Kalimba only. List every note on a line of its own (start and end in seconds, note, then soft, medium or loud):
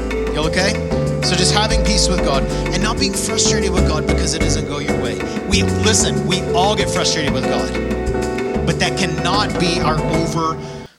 0.00 0.11 B4 loud
0.13 0.27 A4 medium
0.29 0.36 B4 medium
0.45 0.91 C5 medium
0.92 1.06 C5 medium
1.24 1.40 B4 medium
1.40 1.46 A4 medium
1.55 1.71 B4 medium
1.71 2.02 C5 medium
2.03 2.10 C5 medium
2.19 2.34 C5 medium
2.51 2.67 F#4 medium
2.68 2.82 E4 medium
2.83 2.90 F#4 medium
2.99 3.28 G4 medium
3.31 3.45 A4 medium
3.47 3.63 A4 medium
3.63 3.77 G4 medium
3.78 3.88 G4 medium
3.78 3.88 B4 medium
3.78 3.88 C#5 loud
4.09 4.20 G4 medium
4.09 4.20 B4 medium
4.09 4.19 C#5 medium
4.41 4.51 F#4 medium
4.41 4.51 A#4 medium
4.41 4.51 C#5 medium
4.89 4.99 F#4 medium
4.89 4.99 A#4 medium
4.89 4.99 C#5 loud
5.05 5.20 F#4 medium
5.21 5.37 E4 medium
5.37 5.44 F#4 medium
5.53 5.99 G4 medium
6.01 6.08 G4 medium
6.17 6.46 F#4 medium
6.48 6.77 A4 medium
6.80 7.39 C5 medium
7.59 7.73 F#4 medium
7.75 7.90 E4 medium
7.91 8.06 F#4 medium
8.07 8.36 G4 medium
8.39 8.55 G4 medium
8.54 8.70 B4 medium
8.70 9.78 F#4 medium
10.14 10.29 G4 medium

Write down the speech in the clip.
Y'all okay? So just having peace with God and not being frustrated with God because it doesn't go your way. We listen, we all get frustrated with God. But that cannot be our over